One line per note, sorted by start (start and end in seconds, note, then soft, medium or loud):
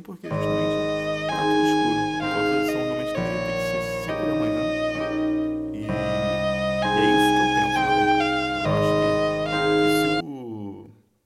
0.30 3.19 G#1 soft
0.30 1.31 D#5 medium
1.29 2.22 C4 soft
1.29 2.23 D#4 soft
1.29 2.23 G#4 soft
1.29 2.22 G#5 medium
2.22 3.20 C4 soft
2.22 4.07 D#4 soft
2.22 3.20 G#4 soft
2.22 2.70 F5 medium
2.69 3.16 D#5 soft
3.14 5.93 A#1 soft
3.14 4.10 C#5 medium
4.08 4.94 C#4 soft
4.08 4.96 D#4 soft
4.08 4.96 G4 soft
4.08 5.44 D#5 soft
4.95 5.92 C#4 soft
4.95 6.83 D#4 soft
5.00 5.92 G4 soft
5.87 8.68 C2 soft
5.87 6.84 D#5 medium
6.83 7.75 C4 soft
6.83 7.76 D#4 soft
6.83 7.76 G#4 soft
6.83 7.77 G#5 medium
7.76 9.51 C4 soft
7.76 9.52 D#4 soft
7.76 9.52 G#4 soft
7.76 8.22 G5 medium
8.20 8.66 F5 medium
8.65 10.21 G#1 medium
8.65 9.50 D#5 medium
9.50 10.21 C4 soft
9.50 10.21 D#4 soft
9.50 10.21 G#4 soft
9.50 10.21 F5 medium